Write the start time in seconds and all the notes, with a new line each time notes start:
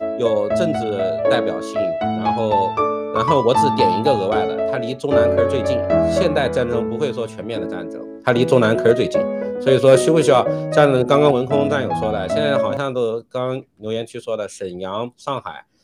Already playing: A3 C#4 E4
0.00 E5
0.25 C#5
0.50 A2 E5
0.74 F#5
0.99 E5
1.18 D5
1.25 A3 C#4 E4 C#5
1.76 E5
2.01 A2 F#5
2.25 G#5
2.51 A5
2.77 A3 D4 A4 D6
3.16 C#6
3.28 B5
3.54 A2 A5
3.79 A5
4.06 G#5
4.32 A3 C#4 A4 F#5
4.58 E5
5.11 F#2 A3 D4 A4 D5
5.37 C#5
5.64 D5
5.90 E2 G#3 D4 E4 E5
6.16 C#5
6.45 B4
6.72 A2 A4
7.55 A3 C#4 E4
8.35 E3 B3 B4
8.74 F#3 E5
8.87 D#5
9.14 G#3 B3 C#5
9.41 B4
9.55 B3
9.68 C#5
9.93 F#3 B3 D#5
10.20 B4
10.46 D#3 C#5
10.72 D#5
10.99 B2
11.12 E5
11.25 F#5
11.51 G#2 B3 E5
11.90 E2 G#5
12.03 F#5
12.30 A2 C#4 E5
12.55 C#5
12.70 C#3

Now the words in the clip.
有政治代表性，然后。然后我只点一个额外的，它离中南坑最近。现代战争不会说全面的战争，它离中南坑最近。所以说需不需要像刚刚文空战友说的，现在好像都刚留言区说的沈阳、上海，